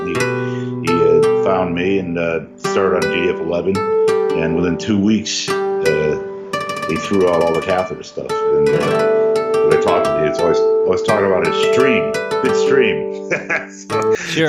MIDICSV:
0, 0, Header, 1, 2, 480
1, 0, Start_track
1, 0, Tempo, 710059
1, 824, Time_signature, 2, 2, 24, 8
1, 3236, Tempo, 697674
1, 8516, Tempo, 716846
1, 9647, End_track
2, 0, Start_track
2, 0, Title_t, "Guzheng"
2, 0, Program_c, 0, 107
2, 0, Note_on_c, 0, 55, 39
2, 0, Note_on_c, 0, 57, 43
2, 0, Note_on_c, 0, 59, 45
2, 0, Note_on_c, 0, 62, 45
2, 0, Note_on_c, 0, 64, 51
2, 0, Note_on_c, 0, 67, 87
2, 0, Note_on_c, 0, 69, 70
2, 100, Note_on_c, 0, 47, 58
2, 136, Note_on_c, 0, 71, 89
2, 218, Note_off_c, 0, 69, 0
2, 590, Note_on_c, 0, 69, 83
2, 630, Note_off_c, 0, 55, 0
2, 713, Note_off_c, 0, 64, 0
2, 817, Note_off_c, 0, 62, 0
2, 829, Note_on_c, 0, 55, 56
2, 832, Note_off_c, 0, 67, 0
2, 835, Note_on_c, 0, 67, 72
2, 999, Note_off_c, 0, 59, 0
2, 1129, Note_off_c, 0, 57, 0
2, 1518, Note_off_c, 0, 71, 0
2, 1541, Note_off_c, 0, 47, 0
2, 1778, Note_off_c, 0, 55, 0
2, 1786, Note_on_c, 0, 55, 52
2, 1787, Note_off_c, 0, 67, 0
2, 1789, Note_on_c, 0, 67, 68
2, 2040, Note_on_c, 0, 71, 76
2, 2073, Note_off_c, 0, 69, 0
2, 2534, Note_on_c, 0, 69, 71
2, 2750, Note_off_c, 0, 55, 0
2, 2756, Note_on_c, 0, 55, 56
2, 2760, Note_off_c, 0, 67, 0
2, 2763, Note_on_c, 0, 67, 68
2, 2904, Note_on_c, 0, 62, 38
2, 3426, Note_off_c, 0, 71, 0
2, 3702, Note_off_c, 0, 55, 0
2, 3711, Note_on_c, 0, 55, 58
2, 3724, Note_off_c, 0, 67, 0
2, 3727, Note_on_c, 0, 67, 82
2, 3850, Note_off_c, 0, 62, 0
2, 3971, Note_on_c, 0, 71, 88
2, 4032, Note_off_c, 0, 69, 0
2, 4437, Note_on_c, 0, 74, 82
2, 4484, Note_off_c, 0, 74, 0
2, 4487, Note_on_c, 0, 74, 58
2, 4544, Note_off_c, 0, 74, 0
2, 4547, Note_on_c, 0, 74, 66
2, 4593, Note_off_c, 0, 74, 0
2, 4596, Note_on_c, 0, 74, 55
2, 4634, Note_off_c, 0, 74, 0
2, 4637, Note_on_c, 0, 74, 55
2, 4682, Note_off_c, 0, 74, 0
2, 4684, Note_on_c, 0, 74, 48
2, 4726, Note_off_c, 0, 74, 0
2, 4729, Note_on_c, 0, 74, 58
2, 4786, Note_off_c, 0, 74, 0
2, 4788, Note_on_c, 0, 74, 49
2, 4847, Note_off_c, 0, 74, 0
2, 4850, Note_on_c, 0, 74, 43
2, 4897, Note_off_c, 0, 74, 0
2, 4900, Note_on_c, 0, 74, 39
2, 4943, Note_off_c, 0, 74, 0
2, 4946, Note_on_c, 0, 74, 44
2, 4985, Note_off_c, 0, 74, 0
2, 4988, Note_on_c, 0, 74, 44
2, 5036, Note_off_c, 0, 74, 0
2, 5039, Note_on_c, 0, 74, 54
2, 5078, Note_off_c, 0, 74, 0
2, 5080, Note_on_c, 0, 74, 48
2, 5130, Note_off_c, 0, 74, 0
2, 5132, Note_on_c, 0, 74, 57
2, 5151, Note_off_c, 0, 55, 0
2, 5180, Note_off_c, 0, 74, 0
2, 5183, Note_on_c, 0, 74, 44
2, 5235, Note_off_c, 0, 74, 0
2, 5238, Note_on_c, 0, 74, 49
2, 5295, Note_off_c, 0, 74, 0
2, 5297, Note_on_c, 0, 74, 42
2, 5347, Note_off_c, 0, 67, 0
2, 5378, Note_off_c, 0, 71, 0
2, 5649, Note_on_c, 0, 69, 64
2, 5903, Note_on_c, 0, 71, 58
2, 5920, Note_on_c, 0, 50, 27
2, 5949, Note_on_c, 0, 52, 30
2, 5967, Note_on_c, 0, 55, 33
2, 5998, Note_on_c, 0, 57, 35
2, 6002, Note_on_c, 0, 59, 40
2, 6012, Note_off_c, 0, 74, 0
2, 6015, Note_on_c, 0, 74, 63
2, 6027, Note_on_c, 0, 62, 43
2, 6048, Note_on_c, 0, 64, 44
2, 6068, Note_off_c, 0, 52, 0
2, 6069, Note_on_c, 0, 67, 48
2, 6089, Note_off_c, 0, 50, 0
2, 6094, Note_off_c, 0, 69, 0
2, 6097, Note_on_c, 0, 69, 45
2, 6126, Note_off_c, 0, 71, 0
2, 6129, Note_on_c, 0, 71, 59
2, 6138, Note_off_c, 0, 55, 0
2, 6376, Note_off_c, 0, 69, 0
2, 6379, Note_on_c, 0, 69, 68
2, 6502, Note_off_c, 0, 67, 0
2, 6505, Note_on_c, 0, 67, 62
2, 6622, Note_off_c, 0, 67, 0
2, 6625, Note_on_c, 0, 67, 75
2, 6734, Note_off_c, 0, 64, 0
2, 6737, Note_on_c, 0, 64, 63
2, 6851, Note_off_c, 0, 67, 0
2, 6854, Note_on_c, 0, 67, 70
2, 7086, Note_off_c, 0, 69, 0
2, 7088, Note_on_c, 0, 69, 69
2, 7286, Note_off_c, 0, 74, 0
2, 7536, Note_off_c, 0, 71, 0
2, 7567, Note_on_c, 0, 55, 58
2, 7568, Note_off_c, 0, 67, 0
2, 7571, Note_on_c, 0, 67, 81
2, 7815, Note_off_c, 0, 69, 0
2, 7817, Note_on_c, 0, 69, 68
2, 7943, Note_on_c, 0, 76, 80
2, 7953, Note_off_c, 0, 62, 0
2, 8008, Note_off_c, 0, 76, 0
2, 8011, Note_on_c, 0, 76, 59
2, 8059, Note_on_c, 0, 74, 70
2, 8134, Note_off_c, 0, 59, 0
2, 8287, Note_off_c, 0, 57, 0
2, 8296, Note_on_c, 0, 71, 74
2, 8409, Note_off_c, 0, 69, 0
2, 8412, Note_on_c, 0, 69, 65
2, 8500, Note_off_c, 0, 55, 0
2, 8508, Note_on_c, 0, 55, 48
2, 8531, Note_off_c, 0, 64, 0
2, 8532, Note_off_c, 0, 67, 0
2, 8534, Note_on_c, 0, 67, 57
2, 8649, Note_on_c, 0, 62, 33
2, 9177, Note_off_c, 0, 76, 0
2, 9308, Note_off_c, 0, 74, 0
2, 9477, Note_on_c, 0, 45, 44
2, 9492, Note_off_c, 0, 69, 0
2, 9495, Note_on_c, 0, 69, 66
2, 9606, Note_off_c, 0, 62, 0
2, 9647, Note_off_c, 0, 45, 0
2, 9647, Note_off_c, 0, 55, 0
2, 9647, Note_off_c, 0, 67, 0
2, 9647, Note_off_c, 0, 69, 0
2, 9647, Note_off_c, 0, 71, 0
2, 9647, End_track
0, 0, End_of_file